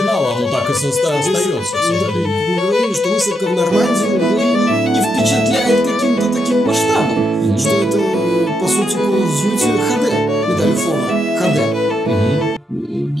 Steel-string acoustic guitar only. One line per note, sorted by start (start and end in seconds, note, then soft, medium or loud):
3.70 4.03 E3 medium
3.70 4.04 G#3 medium
3.70 4.04 B3 medium
3.70 4.06 E4 medium
4.03 4.18 E3 medium
4.03 4.18 G#3 medium
4.03 4.20 B3 medium
4.03 4.20 E4 medium
4.19 4.52 E3 medium
4.19 4.52 G#3 medium
4.19 4.53 B3 medium
4.19 4.55 E4 medium
4.52 4.68 E3 medium
4.52 4.69 G#3 medium
4.52 4.69 B3 medium
4.52 4.69 E4 medium
4.69 5.02 D2 medium
4.69 5.02 A2 medium
4.69 5.00 F#3 medium
4.69 5.01 A3 medium
4.69 5.02 D4 medium
4.69 5.03 E4 medium
5.01 5.17 F#3 medium
5.01 5.17 A3 medium
5.01 5.18 D4 medium
5.01 5.18 E4 medium
5.17 5.51 D2 medium
5.17 5.51 A2 medium
5.17 5.47 F#3 medium
5.17 5.49 A3 medium
5.17 5.49 D4 medium
5.17 5.51 E4 medium
5.49 5.64 F#3 medium
5.49 5.65 A3 medium
5.49 5.66 D4 medium
5.49 5.66 E4 medium
5.64 5.98 E3 medium
5.64 5.98 G#3 medium
5.64 5.99 B3 medium
5.64 6.01 E4 medium
5.98 6.15 E3 medium
5.98 6.16 G#3 medium
5.98 6.16 B3 medium
5.98 6.17 E4 medium
6.16 6.49 E3 medium
6.16 6.49 G#3 medium
6.16 6.50 B3 medium
6.16 6.51 E4 medium
6.49 6.65 E3 medium
6.49 6.65 G#3 medium
6.49 6.66 B3 medium
6.49 6.65 E4 medium
6.64 6.98 A2 medium
6.64 6.98 E3 medium
6.64 6.98 A3 medium
6.64 6.99 C#4 medium
6.64 7.01 E4 medium
6.99 7.14 E3 medium
6.99 7.15 A3 medium
6.99 7.15 C#4 medium
6.99 7.16 E4 medium
7.14 7.48 A2 medium
7.14 7.48 E3 medium
7.14 7.49 A3 medium
7.14 7.49 C#4 medium
7.14 7.51 E4 loud
7.49 7.63 E3 medium
7.49 7.63 A3 medium
7.49 7.63 C#4 medium
7.49 7.64 E4 medium
7.63 7.97 A2 medium
7.63 7.95 E3 medium
7.63 7.97 A3 medium
7.63 7.97 C#4 medium
7.63 7.98 E4 medium
7.96 8.11 E3 soft
7.96 8.12 A3 medium
7.96 8.13 C#4 medium
7.96 8.14 E4 medium
8.13 8.46 A2 medium
8.13 8.45 E3 medium
8.13 8.47 A3 medium
8.13 8.47 C#4 medium
8.13 8.47 E4 medium
8.47 8.61 E3 medium
8.47 8.63 A3 medium
8.47 8.63 C#4 medium
8.47 8.64 E4 medium
8.63 8.96 E3 medium
8.63 8.96 G#3 medium
8.63 8.96 B3 medium
8.63 8.97 F#4 medium
8.97 9.09 E3 medium
8.97 9.11 G#3 medium
8.97 9.11 B3 medium
8.97 9.11 F#4 medium
9.11 9.43 E3 medium
9.11 9.44 G#3 medium
9.11 9.44 B3 medium
9.11 9.45 F#4 medium
9.44 9.60 E3 medium
9.44 9.61 G#3 medium
9.44 9.61 B3 medium
9.44 9.61 F#4 medium
9.60 9.93 D2 medium
9.60 9.94 A2 medium
9.60 9.92 D3 medium
9.60 9.94 A3 medium
9.60 9.94 D4 medium
9.60 9.95 F#4 medium
9.93 10.10 D3 medium
9.93 10.10 A3 medium
9.93 10.10 D4 medium
9.93 10.11 F#4 medium
10.10 10.44 D2 medium
10.10 10.44 A2 medium
10.10 10.42 D3 medium
10.10 10.43 A3 medium
10.10 10.44 D4 medium
10.10 10.44 F#4 medium
10.43 10.59 D3 soft
10.43 10.60 A3 medium
10.43 10.60 D4 medium
10.43 10.61 F#4 medium
10.60 10.91 E3 medium
10.60 10.91 G#3 medium
10.60 10.92 B3 medium
10.60 10.94 E4 medium
10.92 11.06 E3 medium
10.92 11.08 G#3 medium
10.92 11.07 B3 medium
10.92 11.08 E4 medium
11.07 11.40 E3 medium
11.07 11.41 G#3 medium
11.07 11.41 B3 medium
11.07 11.42 E4 medium
11.41 11.54 E3 soft
11.41 11.56 G#3 medium
11.41 11.56 B3 medium
11.41 11.56 E4 medium
11.55 11.90 A2 medium
11.55 11.87 E3 medium
11.55 11.88 A3 medium
11.55 11.89 C#4 medium
11.55 11.89 E4 medium
11.88 12.04 E3 medium
11.88 12.05 A3 medium
11.88 12.05 C#4 medium
11.88 12.05 E4 medium
12.04 12.39 A2 medium
12.04 12.36 E3 medium
12.04 12.37 A3 medium
12.04 12.38 C#4 medium
12.04 12.39 E4 medium
12.37 12.55 E3 medium
12.37 12.55 A3 medium
12.37 12.56 C#4 medium
12.37 12.56 E4 medium